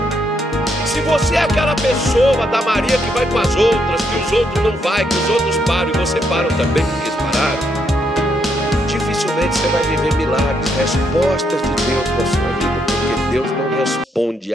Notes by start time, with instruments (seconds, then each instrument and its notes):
Already playing: fretless electric bass G#1, grand piano D#3 G#3 A#3 G#4, analog synth pad A#4 D#5 G#5 D#6
0.11 clean electric guitar G#3 A#3 D#4 G#4, flugelhorn G#4, closed hi-hat
0.38 clean electric guitar G#3 A#3 D#4 G#4, flugelhorn A#4, closed hi-hat
0.52 fretless electric bass G#1, grand piano D#3 G#3 A#3 G#4, clean electric guitar G#3 A#3 D#4 G#4, closed hi-hat
0.66 fretless electric bass G#1, muted clean electric guitar stroke, snare, closed hi-hat
0.80 clean electric guitar G#3 A#3 D#4 G#4
0.94 fretless electric bass G#1, clean electric guitar G#3 A#3 D#4 G#4, closed hi-hat
1.08 grand piano D#3 G#3 A#3 G#4, closed hi-hat
1.22 fretless electric bass G#1, muted clean electric guitar stroke, kick, closed hi-hat
1.36 muted clean electric guitar stroke
1.49 fretless electric bass G#1, grand piano D#3 G#3 A#3 G#4 C6, clean electric guitar G#3 A#3 D#4 G#4, kick, closed hi-hat
1.59 grand piano A#5
1.63 clean electric guitar G#3 A#3 D#4 G#4
1.77 fretless electric bass G#1, snare, closed hi-hat
1.91 grand piano D#3 G#3 A#3 C4 G5, clean electric guitar G#3 A#3 D#4 G#4
2.05 fretless electric bass F1, grand piano F3 G#3 C4 G#4 F5, clean electric guitar G#3 C4 F4 G#4, analog synth pad G#4 C5 F5 C6, kick, open hi-hat
2.33 clean electric guitar G#3 C4 F4 G#4, flugelhorn D#4, closed hi-hat
2.61 muted clean electric guitar stroke, closed hi-hat
2.75 fretless electric bass F1, grand piano F3 G#3 C4 G#4, clean electric guitar G#3 C4 F4 G#4, closed hi-hat
2.89 fretless electric bass F1, flugelhorn F4, muted clean electric guitar stroke, snare, closed hi-hat
3.03 clean electric guitar G#3 C4 F4 G#4
3.17 fretless electric bass F1, clean electric guitar G#3 C4 F4 G#4, closed hi-hat
3.30 grand piano F3 G#3 C4 A#4, closed hi-hat
3.44 fretless electric bass F1, flugelhorn G#4, muted clean electric guitar stroke, kick, closed hi-hat
3.58 muted clean electric guitar stroke
3.71 fretless electric bass F1, grand piano F3 G#3 C4 A#4, clean electric guitar G#3 C4 F4 G#4, closed hi-hat
3.86 muted clean electric guitar stroke
4.00 fretless electric bass F1, muted clean electric guitar stroke, snare, closed hi-hat
4.13 grand piano F3 G#3 C4 G#4, clean electric guitar G#3 C4 F4 G#4
4.27 fretless electric bass F1, clean electric guitar G#3 C4 F4 G#4, open hi-hat
4.42 muted clean electric guitar stroke
4.55 fretless electric bass D#2, grand piano G3 A#3 D#4 A#4, clean electric guitar G3 A#3 D#4 G4, flugelhorn G#4, analog synth pad A#4 D#5 G5 D#6, kick, closed hi-hat
4.83 clean electric guitar G3 A#3 D#4 G4, flugelhorn A#4, closed hi-hat
4.96 fretless electric bass D#2, grand piano G3 A#3 D#4 A#4, clean electric guitar G3 A#3 D#4 G4, closed hi-hat
5.11 fretless electric bass D#2, snare, closed hi-hat
5.24 clean electric guitar G3 A#3 D#4 G4
5.39 fretless electric bass D#2, clean electric guitar G3 A#3 D#4 G4, closed hi-hat
5.52 grand piano G3 A#3 D#4 A#4, muted clean electric guitar stroke, closed hi-hat
5.66 fretless electric bass D#2, muted clean electric guitar stroke, kick, closed hi-hat
5.80 muted clean electric guitar stroke
5.94 fretless electric bass D#2, clean electric guitar G3 A#3 D#4 G4, grand piano G3 A#3 D#4 C#5, kick, closed hi-hat
6.08 clean electric guitar G3 A#3 D#4 G4
6.22 fretless electric bass D#2, muted clean electric guitar stroke, snare, closed hi-hat
6.35 grand piano G3 A#3 D#4 A#4, clean electric guitar G3 A#3 D#4 G4
6.49 fretless electric bass D#2, clean electric guitar G3 A#3 D#4 G4, mid tom, open hi-hat
6.63 muted clean electric guitar stroke, floor tom
6.77 fretless electric bass C#2, clean electric guitar E3 G#3 D#4 G#4, grand piano E3 C#4 D#4 G#4, flugelhorn D#4, analog synth pad C#5 D#5 G#5, kick, crash
6.91 muted clean electric guitar stroke
7.05 muted clean electric guitar stroke, closed hi-hat
7.18 fretless electric bass C#2, grand piano E3 C#4 D#4 G#4, clean electric guitar E3 G#3 D#4 G#4, closed hi-hat
7.33 fretless electric bass C#2, flugelhorn E4, snare, clap, closed hi-hat
7.47 clean electric guitar E3 G#3 D#4 G#4
7.61 fretless electric bass C#2, clean electric guitar E3 G#3 D#4 G#4, closed hi-hat
7.74 grand piano E3 C#4 D#4 G#4, muted clean electric guitar stroke, closed hi-hat
7.88 fretless electric bass C#2, flugelhorn G#4, muted clean electric guitar stroke, kick, closed hi-hat
8.02 muted clean electric guitar stroke
8.16 fretless electric bass C#2, grand piano E3 C#4 D#4 G4, clean electric guitar E3 G#3 D#4 G#4, clap, closed hi-hat
8.30 muted clean electric guitar stroke
8.44 fretless electric bass C#2, snare, clap, closed hi-hat
8.58 grand piano E3 C#4 D#4 G#4, clean electric guitar E3 G#3 D#4 G#4
8.71 fretless electric bass G#1, grand piano D#3 G#3 A#3 G#4, clean electric guitar G#3 A#3 D#4 G#4, analog synth pad A#4 D#5, kick, open hi-hat
8.86 muted clean electric guitar stroke
8.99 clean electric guitar G#3 A#3 D#4 G#4, flugelhorn G#4, closed hi-hat
9.27 clean electric guitar G#3 A#3 D#4 G#4, flugelhorn A#4, closed hi-hat
9.41 fretless electric bass G#1, grand piano D#3 G#3 A#3 C4, clean electric guitar G#3 A#3 D#4 G#4, closed hi-hat
9.55 fretless electric bass G#1, snare, clap, closed hi-hat
9.69 clean electric guitar G#3 A#3 D#4 G#4
9.83 fretless electric bass G#1, clean electric guitar G#3 A#3 D#4 G#4, closed hi-hat
9.96 grand piano D#3 G#3 A#3 G#4, closed hi-hat
10.10 fretless electric bass G#1, muted clean electric guitar stroke, kick, closed hi-hat
10.24 muted clean electric guitar stroke
10.38 fretless electric bass G#1, grand piano D#3 G#3 A#3 A#4, clean electric guitar G#3 A#3 D#4 G#4, kick, clap, closed hi-hat
10.52 clean electric guitar G#3 A#3 D#4 G#4
10.66 fretless electric bass G#1, muted clean electric guitar stroke, snare, clap, closed hi-hat
10.80 grand piano D#3 G#3 A#3 G#4, clean electric guitar G#3 A#3 D#4 G#4
10.93 fretless electric bass F1, grand piano F3 G#3 C4 G4, clean electric guitar G#3 C4 F4 G#4, analog synth pad G#4 C5 F5 C6, kick, open hi-hat
11.01 grand piano G#4
11.08 muted clean electric guitar stroke
11.22 clean electric guitar G#3 C4 F4 G#4, flugelhorn D#4, closed hi-hat
11.36 muted clean electric guitar stroke
11.49 muted clean electric guitar stroke, closed hi-hat
11.63 fretless electric bass F1, grand piano F3 G#3 C4 G#4, clean electric guitar G#3 C4 F4 G#4, closed hi-hat
11.78 fretless electric bass F1, flugelhorn F4, snare, clap, closed hi-hat
11.91 clean electric guitar G#3 C4 F4 G#4
12.05 fretless electric bass F1, clean electric guitar G#3 C4 F4 G#4, closed hi-hat
12.18 grand piano F3 G#3 C4 G4, muted clean electric guitar stroke, closed hi-hat
12.33 fretless electric bass F1, flugelhorn G4, muted clean electric guitar stroke, kick, closed hi-hat
12.47 muted clean electric guitar stroke
12.60 fretless electric bass F1, grand piano F3 G#3 C4 G#4, clean electric guitar G#3 C4 F4 G#4, flugelhorn F4, clap, closed hi-hat
12.74 muted clean electric guitar stroke
12.88 fretless electric bass F1, flugelhorn G#4, muted clean electric guitar stroke, snare, clap, closed hi-hat
13.02 grand piano F3 G#3 C4 G#4, clean electric guitar G#3 C4 F4 G#4
13.16 fretless electric bass F1, clean electric guitar G#3 C4 F4 G#4, flugelhorn G#4, open hi-hat
13.30 muted clean electric guitar stroke
13.44 grand piano D#3 G3 A#3 G4, clean electric guitar G3 A#3 D#4 G4, analog synth pad G4 A#4 D#5 A#5, flugelhorn G4
13.71 clean electric guitar G3 A#3 D#4 G4
13.85 grand piano D#3 G3 A#3 C4, clean electric guitar G3 A#3 D#4 G4
13.99 muted clean electric guitar stroke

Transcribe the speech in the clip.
Se você é aquela pessoa da Maria que vai com as outras, que os outros não vai, que os outros param e você param também porque eles pararam, dificilmente você vai viver milagres, respostas de Deus na sua vida, porque Deus não responde